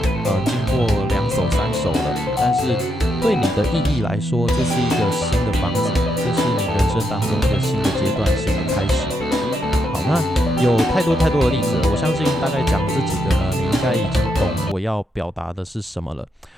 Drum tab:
CC |-------|-------|----x--|x------|
HH |xxxxxxx|xxxxxxx|xxxx---|-xxxxxx|
SD |--o----|--o----|--o----|-oo-o--|
BD |o--ooo-|o------|o--oo--|o---oo-|

CC |-------|-------|-------|-------|
HH |xxxxxxx|xxxxxxx|xxxxxxx|xxxxxxx|
SD |-oo----|--o--oo|--o----|-oo----|
BD |o---o--|o---oo-|o---o--|o---oo-|

CC |-------|-------|
HH |xxxxxxx|xxxxxxx|
SD |--o----|--o--o-|
BD |o---o--|o---oo-|